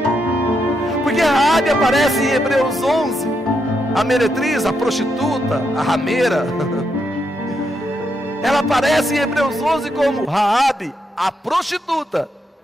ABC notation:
X:1
M:4/4
L:1/16
Q:1/4=71
K:Gm
V:1 name="String section"
[A,Fd]16 | [A,Fc]16 | [B,da]16 |]
V:2 name="Cello"
F4 D2 G6 F2 D2 | C12 F,4 | G,8 B,6 C2 |]
V:3 name="Felt piano"
b8 d'8 | a12 z4 | z16 |]
V:4 name="Felt piano"
B,,, F,, A, D F A, F A, B,,, F,, A, D F A F A, | A,,, A,, A, C F A F A, A,,, A,, A, C F A F A, | G,, D, B, D A B A B, G,, D, B, D A B A B, |]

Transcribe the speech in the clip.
Porque Raabe aparece em Hebreus 11, a meretriz, a prostituta, a rameira. Ela aparece em Hebreus 11 como Raabe, a prostituta.